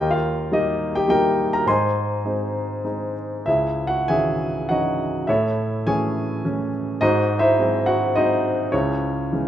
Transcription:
0.00 1.64 D#2 medium
0.00 0.10 G4 medium
0.00 0.10 D#5 medium
0.00 0.11 G5 medium
0.10 0.50 F4 medium
0.10 0.50 A#4 medium
0.10 0.50 F5 medium
0.52 1.06 G3 soft
0.52 1.07 A#3 soft
0.52 1.07 D#4 medium
0.52 0.93 G4 medium
0.52 0.97 D#5 medium
0.95 1.09 G4 medium
0.95 1.08 G5 medium
1.08 1.65 G3 soft
1.08 1.65 A#3 soft
1.08 1.66 D#4 medium
1.08 1.51 G4 medium
1.08 1.51 A#4 medium
1.08 1.55 G5 medium
1.53 1.68 A#4 medium
1.53 1.68 A#5 medium
1.66 3.42 G#2 medium
1.66 3.13 C5 medium
1.66 3.13 D#5 medium
1.66 3.13 G#5 medium
1.66 3.12 C6 medium
2.24 2.83 G#3 soft
2.24 2.83 C4 soft
2.24 2.83 D#4 soft
2.84 3.44 G#3 soft
2.84 3.45 C4 soft
2.84 3.45 D#4 soft
3.46 5.25 C#2 medium
3.46 3.86 E4 medium
3.46 3.86 G#4 soft
3.46 3.89 E5 medium
3.87 4.09 F#4 medium
3.87 4.10 F#5 medium
4.08 4.69 D#3 soft
4.08 4.68 E3 soft
4.08 4.69 C#4 soft
4.08 4.67 G#4 medium
4.08 4.67 E5 medium
4.08 4.66 G#5 medium
4.69 5.27 E3 soft
4.69 5.27 C#4 soft
4.69 5.27 D#4 soft
4.69 5.25 F#4 medium
4.69 5.25 D#5 medium
4.69 5.30 F#5 medium
5.27 6.97 A2 medium
5.27 5.83 E4 medium
5.27 5.83 A4 medium
5.27 5.83 C#5 medium
5.27 5.88 E5 medium
5.86 6.43 E3 soft
5.86 6.43 A3 soft
5.86 6.43 C#4 medium
5.86 6.70 G#4 medium
5.86 6.70 C#5 medium
5.86 6.69 G#5 medium
6.45 7.00 E3 soft
6.45 7.00 A3 soft
6.45 7.00 C#4 medium
7.01 8.69 G#2 medium
7.01 7.37 D#4 medium
7.01 7.37 F#4 medium
7.01 7.37 C5 medium
7.01 7.40 D#5 medium
7.39 7.85 E4 medium
7.39 7.85 C5 medium
7.39 7.89 E5 medium
7.59 8.14 F#3 soft
7.59 8.14 G#3 soft
7.59 8.14 C4 medium
7.86 8.14 F#4 medium
7.86 8.16 F#5 medium
8.15 8.71 F#3 soft
8.15 8.72 G#3 soft
8.15 8.72 C4 medium
8.15 8.70 D#4 medium
8.15 8.70 C5 medium
8.15 8.75 D#5 medium
8.72 9.47 C#2 medium
8.72 9.32 C#4 medium
8.72 9.47 E4 soft
8.72 9.47 G#4 soft
8.72 9.47 C#5 medium
9.32 9.47 E3 soft
9.32 9.47 G#3 soft
9.32 9.47 C#4 soft

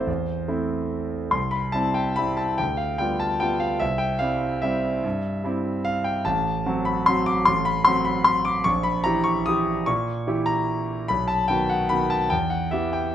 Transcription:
0.00 0.10 C4 soft
0.00 0.10 E4 soft
0.00 1.32 C5 medium
0.00 0.10 D5 medium
0.00 0.10 E5 medium
0.07 0.47 E2 soft
0.48 1.28 A3 soft
0.48 1.28 C4 soft
0.48 1.29 E4 soft
1.31 1.73 C2 medium
1.31 1.52 C6 medium
1.51 1.73 B5 medium
1.72 2.14 G3 soft
1.72 2.14 C4 soft
1.72 2.14 E4 soft
1.72 1.95 A5 medium
1.94 2.17 G5 medium
2.16 2.55 G3 soft
2.16 2.55 C4 soft
2.16 2.56 E4 soft
2.16 2.38 B5 medium
2.37 2.58 A5 medium
2.58 2.99 D2 medium
2.58 2.79 G5 medium
2.77 2.99 F5 medium
2.98 3.37 G3 soft
2.98 3.38 B3 soft
2.98 3.38 F4 soft
2.98 3.20 G5 medium
3.20 3.41 A5 medium
3.40 3.77 G3 soft
3.40 3.77 B3 soft
3.40 3.78 F4 soft
3.40 3.61 G5 medium
3.60 3.80 F5 medium
3.80 4.20 C2 medium
3.80 4.00 E5 medium
3.98 4.20 G5 medium
4.19 4.59 G3 soft
4.19 4.59 C4 soft
4.19 4.60 E4 medium
4.19 4.62 F5 medium
4.62 5.00 G3 soft
4.62 5.00 C4 soft
4.62 5.00 E4 soft
4.62 5.85 E5 medium
5.04 5.43 G2 medium
5.44 6.22 G3 soft
5.44 6.22 C4 soft
5.44 6.23 E4 medium
5.85 6.06 F5 medium
6.04 6.25 G5 medium
6.25 6.65 A1 medium
6.25 6.86 A5 medium
6.66 7.04 F#3 medium
6.66 7.03 C4 medium
6.66 7.04 F#4 medium
6.85 7.07 B5 medium
7.06 7.43 F#3 soft
7.06 7.43 C4 soft
7.06 7.44 F#4 medium
7.06 7.27 C6 medium
7.26 7.46 D6 medium
7.45 7.85 A1 medium
7.45 7.66 C6 medium
7.65 7.86 B5 medium
7.85 8.63 F#3 medium
7.85 8.63 C4 medium
7.85 8.63 F#4 medium
7.85 8.06 C6 medium
8.05 8.26 B5 medium
8.24 8.46 C6 medium
8.45 8.66 D6 medium
8.64 9.05 A#1 medium
8.64 8.85 C#6 medium
8.83 9.05 B5 medium
9.04 9.43 E3 soft
9.04 9.43 E4 soft
9.04 9.43 G4 medium
9.04 9.25 A#5 medium
9.24 9.46 C#6 medium
9.46 9.84 E3 soft
9.46 9.84 E4 medium
9.46 9.84 G4 medium
9.46 9.86 D#6 medium
9.86 10.26 A#2 medium
9.86 10.47 C#6 medium
10.27 11.05 E3 soft
10.27 11.05 E4 soft
10.27 11.05 G4 medium
10.46 10.68 A#5 medium
11.08 11.48 B1 medium
11.08 11.28 B5 medium
11.28 11.48 A5 medium
11.48 11.86 D#3 soft
11.48 11.87 B3 soft
11.48 11.87 F#4 soft
11.48 11.69 G5 medium
11.70 11.90 F#5 medium
11.89 12.27 D#3 soft
11.89 12.27 B3 soft
11.89 12.27 F#4 soft
11.89 12.10 B5 medium
12.10 12.30 A5 medium
12.30 12.71 E2 medium
12.30 12.51 G5 medium
12.50 12.72 F#5 medium
12.71 13.12 E3 soft
12.71 13.13 B3 soft
12.71 13.13 G4 soft
12.71 12.93 E5 medium
12.93 13.14 G5 medium

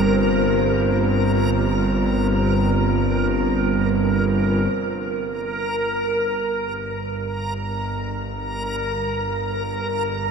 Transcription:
0.00 4.72 G1 medium
0.00 4.72 G2 medium
0.00 4.73 G3 medium
0.00 4.74 C4 medium
0.00 4.74 F4 medium
0.00 4.68 A#4 medium
0.00 4.74 C5 medium
4.69 10.30 G2 medium
4.69 10.30 A#4 medium
4.73 10.30 G1 medium

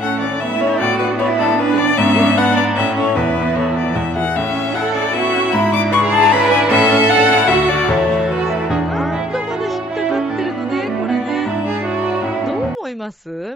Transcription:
0.00 0.78 A2 medium
0.00 0.41 A3 medium
0.00 0.14 C#4 medium
0.00 0.39 C#4 medium
0.00 0.34 A4 medium
0.00 0.19 F#5 loud
0.20 0.54 C#4 medium
0.20 0.41 D5 medium
0.40 0.83 A3 medium
0.40 0.62 B3 medium
0.40 0.82 E4 medium
0.40 0.62 E5 loud
0.60 0.81 C#4 medium
0.60 0.78 C#5 loud
0.79 1.95 A2 medium
0.79 1.98 B3 medium
0.79 1.19 F#4 medium
0.79 0.98 D5 loud
0.98 1.32 D4 medium
0.98 1.06 B4 loud
1.19 1.58 E4 loud
1.19 1.51 B4 medium
1.19 1.27 C#5 loud
1.38 1.71 D4 medium
1.38 1.60 A4 loud
1.59 1.79 C#4 medium
1.59 1.97 D4 loud
1.59 1.79 B4 loud
1.78 1.98 D4 medium
1.78 1.99 D5 loud
1.98 2.74 G#2 medium
1.98 2.38 B3 medium
1.98 2.39 C#4 loud
1.98 2.39 E5 loud
2.18 2.49 D4 medium
2.37 2.75 B3 loud
2.37 2.78 D4 medium
2.37 2.68 B4 medium
2.37 2.55 F#5 loud
2.56 2.76 D4 medium
2.56 2.64 D5 loud
2.76 3.15 A2 medium
2.76 3.18 C#4 loud
2.76 3.16 C#4 medium
2.76 2.95 E5 loud
2.97 3.14 E4 medium
2.97 3.14 A4 medium
2.97 3.17 C#5 loud
3.15 3.94 E2 medium
3.15 3.94 B3 medium
3.15 4.16 E4 medium
3.15 3.57 B4 loud
3.36 3.68 B3 medium
3.55 3.88 A4 medium
3.55 3.75 C#5 medium
3.76 3.96 B3 medium
3.76 3.97 D5 medium
3.95 4.34 E2 medium
3.95 4.03 G#3 medium
3.95 4.15 E5 medium
4.16 4.34 E4 medium
4.16 4.34 G#4 medium
4.16 4.38 F#5 loud
4.35 5.50 A2 medium
4.35 4.77 C#4 medium
4.35 4.76 E5 loud
4.56 4.87 C#4 medium
4.74 5.92 E4 medium
4.74 5.06 A4 medium
4.74 5.14 A4 medium
4.74 4.93 F#5 loud
4.94 5.26 C#4 medium
4.94 5.15 D5 loud
5.14 5.34 B3 medium
5.14 5.56 F#4 loud
5.14 5.54 E5 loud
5.34 5.53 C#4 medium
5.52 6.67 G#2 medium
5.52 5.94 E4 medium
5.52 5.72 B5 loud
5.73 6.04 D4 medium
5.73 5.81 D6 loud
5.92 6.72 E4 medium
5.92 6.34 G#4 loud
5.92 6.23 B4 medium
5.92 6.00 C#6 loud
6.12 6.43 D4 medium
6.12 6.33 A5 loud
6.31 6.51 C#4 medium
6.31 6.71 B4 loud
6.31 6.50 B5 loud
6.51 6.70 D4 medium
6.51 6.59 G#5 loud
6.70 7.46 A2 loud
6.70 6.89 C#4 loud
6.70 7.47 A4 loud
6.70 7.11 E5 loud
6.90 7.21 C#4 medium
6.90 6.98 C#4 loud
7.09 7.30 D4 loud
7.09 7.40 A4 medium
7.09 7.49 F#5 loud
7.28 7.48 C#4 medium
7.28 7.49 E4 loud
7.47 7.87 D2 medium
7.47 7.89 F#4 medium
7.47 7.90 F#4 loud
7.47 7.70 E5 loud
7.68 7.86 F#4 medium
7.68 7.86 A4 medium
7.68 7.90 D5 loud
7.88 8.68 E2 medium
7.88 8.25 E4 medium
7.88 8.69 A4 medium
7.88 8.32 C#5 loud
8.09 8.42 A3 medium
8.28 8.51 F#4 loud
8.28 8.61 A4 medium
8.28 8.71 B4 medium
8.50 8.70 A3 medium
8.50 8.69 E4 medium
8.70 9.10 E2 medium
8.70 8.78 D4 medium
8.70 8.78 G#4 medium
8.90 9.10 C#4 medium
8.90 9.09 E4 medium
8.90 9.09 G#4 medium
9.10 10.26 A2 soft
9.10 9.29 E4 medium
9.10 9.30 E4 medium
9.30 9.62 C#4 soft
9.30 9.51 G#4 medium
9.30 9.52 G#4 medium
9.50 9.82 E4 soft
9.50 9.90 F#4 medium
9.50 9.89 F#4 medium
9.50 9.88 A4 soft
9.70 10.02 C#5 soft
9.90 10.11 E4 medium
9.90 10.12 E4 medium
9.90 10.31 C#5 medium
9.90 10.22 E5 soft
10.09 10.31 C#4 medium
10.09 10.32 C#4 medium
10.09 10.30 A4 soft
10.29 11.42 A2 medium
10.29 10.49 D4 medium
10.29 10.51 D4 medium
10.29 11.07 B4 medium
10.49 10.57 B3 medium
10.49 10.70 B3 medium
10.49 10.80 D4 soft
10.69 10.88 C#4 medium
10.69 11.00 F#4 soft
10.87 11.10 A3 medium
10.87 11.07 A3 medium
10.87 11.19 D5 soft
11.08 11.16 B3 medium
11.08 11.29 B3 medium
11.08 11.47 D5 medium
11.08 11.38 F#5 medium
11.27 11.46 D4 medium
11.27 11.46 B4 soft
11.45 12.21 G#2 medium
11.45 12.25 D4 medium
11.45 11.55 E4 medium
11.45 11.83 E5 medium
11.64 11.95 D4 soft
11.64 11.84 G#4 medium
11.84 12.15 E4 soft
11.84 12.25 F#4 medium
11.84 12.63 C#5 medium
12.03 12.23 D5 soft
12.22 12.61 A2 medium
12.22 12.43 C#4 medium
12.22 12.44 E4 medium
12.42 12.51 B3 soft
12.42 12.66 C#4 medium
12.42 12.60 E4 soft
12.42 12.60 A4 soft
12.61 12.75 E2 medium
12.61 12.75 A3 soft
12.61 12.75 B3 medium
12.61 12.75 B4 medium

